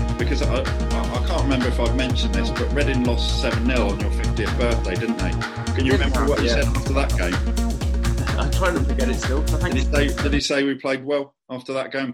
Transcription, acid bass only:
0.09 0.12 A#2 loud
0.19 0.30 C#3 medium
0.43 0.50 A#2 medium
0.67 0.71 A#2 loud
0.80 0.83 A#3 loud
0.91 1.05 A#3 loud
1.04 1.10 A#2 loud
1.38 1.45 A#2 medium
1.51 1.55 A#2 loud
1.62 1.73 C#3 medium
1.86 1.93 A#2 medium
2.10 2.14 A#2 loud
2.23 2.26 A#3 loud
2.34 2.48 A#3 loud
2.47 2.52 A#2 loud
2.81 2.88 A#2 loud
2.94 2.98 A#2 loud
3.05 3.16 C#3 medium
3.29 3.36 A#2 medium
3.53 3.57 A#2 loud
3.66 3.69 A#3 loud
3.76 3.91 A#3 loud
3.89 3.95 A#2 loud
4.24 4.31 A#2 loud
4.37 4.41 A#2 medium
4.48 4.59 C#3 medium
4.72 4.79 A#2 medium
4.95 5.00 A#2 loud
5.08 5.12 A#3 loud
5.19 5.30 A#2 medium
5.32 5.41 A#2 medium
5.56 5.62 A#2 medium
5.67 5.71 A#3 loud
5.80 5.86 A#1 loud
5.91 5.95 A#2 loud
6.04 6.07 A#3 loud
6.14 6.29 A#3 loud
6.27 6.33 A#2 loud
6.62 6.69 A#2 loud
6.75 6.79 A#2 loud
6.86 6.97 C#3 medium
7.10 7.17 A#2 medium
7.34 7.38 A#2 loud
7.46 7.50 A#3 loud
7.57 7.72 A#3 loud
7.70 7.76 A#2 loud
8.05 8.12 A#2 loud
8.18 8.22 A#2 loud
8.29 8.40 C#3 medium
8.53 8.60 A#2 medium
8.76 8.81 A#2 loud
8.89 8.93 A#3 loud
9.00 9.15 A#3 medium
9.13 9.19 A#2 loud
9.48 9.55 A#2 loud
9.61 9.64 A#2 loud
9.72 9.82 C#3 medium
9.95 10.03 A#2 medium
10.19 10.24 A#2 loud
10.32 10.36 A#3 loud

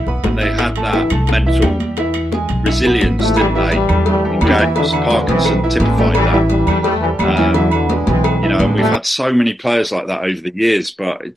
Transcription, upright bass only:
0.07 0.23 B1 medium
0.24 1.05 A1 medium
1.11 1.60 C2 medium
1.63 2.45 E2 loud
2.50 2.83 B1 medium
2.86 3.02 B1 medium
3.03 3.84 A1 medium
3.89 4.38 E2 loud
4.42 5.23 E2 medium
5.28 5.77 B1 medium
5.80 6.62 A1 loud
6.67 7.16 E2 loud
7.19 8.01 E2 medium
8.08 8.56 B1 loud
8.60 8.95 A1 medium

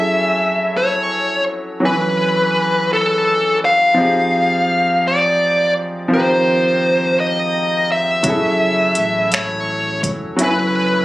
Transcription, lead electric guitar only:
0.00 0.80 E5 medium
0.77 1.43 C#5 medium
1.85 2.93 B4 medium
2.93 3.58 A4 medium
3.65 5.10 F5 loud
5.07 5.72 D5 medium
6.14 7.20 C5 medium
7.20 7.91 D#5 medium
7.92 9.34 E5 medium
9.34 10.00 C#5 medium
10.43 11.04 B4 medium

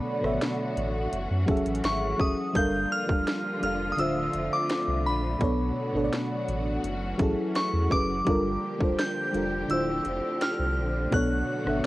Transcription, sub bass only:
0.23 0.38 G#1 medium
0.77 1.07 A1 medium
1.12 1.28 F#1 loud
1.30 1.45 F#2 medium
1.48 1.63 F#1 loud
1.66 1.81 A1 medium
1.84 2.14 G#1 loud
2.20 2.35 F#1 loud
2.55 2.86 G1 loud
3.09 3.24 E1 medium
3.62 3.93 F1 medium
3.98 4.29 D1 loud
4.34 4.49 F1 medium
4.87 5.07 C2 medium
5.05 5.36 A#1 loud
5.41 5.71 B1 loud
5.94 6.10 G#1 medium
6.48 6.79 A1 medium
6.84 7.14 F#1 loud
7.19 7.35 A1 medium
7.73 7.88 E2 medium
7.91 8.21 F#1 medium
8.27 8.57 G1 loud
8.80 8.96 E1 loud
9.34 9.64 F1 medium
9.70 10.00 D1 loud
10.05 10.20 F1 medium
10.59 10.78 C2 medium
10.77 11.07 A#1 medium
11.12 11.43 B1 loud
11.66 11.81 G#1 medium

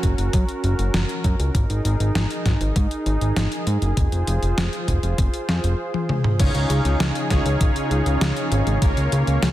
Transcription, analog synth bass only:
0.03 0.14 F#1 medium
0.18 0.29 F#1 medium
0.33 0.45 F#2 loud
0.64 0.75 F#1 medium
0.79 0.90 F#1 medium
0.94 1.05 F#1 loud
1.24 1.36 F#2 medium
1.39 1.51 C#2 medium
1.55 1.66 G#1 loud
1.70 1.81 G#1 medium
1.85 1.96 G#1 medium
2.00 2.11 G#1 medium
2.15 2.26 G#1 loud
2.46 2.57 G#1 medium
2.61 2.72 G#1 medium
2.76 2.87 G#2 loud
3.06 3.17 G#1 medium
3.21 3.32 G#1 medium
3.36 3.48 G#1 loud
3.67 3.78 G#2 medium
3.82 3.93 F#1 medium
3.97 4.08 F1 loud
4.12 4.23 F1 medium
4.27 4.39 F1 medium
4.43 4.54 F1 medium
4.58 4.69 F1 loud
4.88 4.99 F1 medium
5.03 5.14 F1 medium
5.18 5.30 F1 loud
5.49 5.60 F2 medium
5.64 5.75 F1 medium
6.40 6.51 C#2 loud
6.55 6.66 C#2 medium
6.70 6.81 C#2 medium
6.85 6.96 C#2 medium
7.00 7.11 C#2 loud
7.30 7.42 C#2 loud
7.46 7.57 C#2 medium
7.61 7.72 G#1 loud
7.91 8.02 C#2 medium
8.06 8.17 C#2 medium
8.21 8.32 C#2 loud
8.52 8.63 G#1 medium
8.67 8.78 G#1 medium
8.82 8.93 C#2 loud
8.97 9.08 C#2 medium
9.12 9.23 C#2 medium
9.27 9.39 C#2 medium
9.43 9.52 C#2 loud

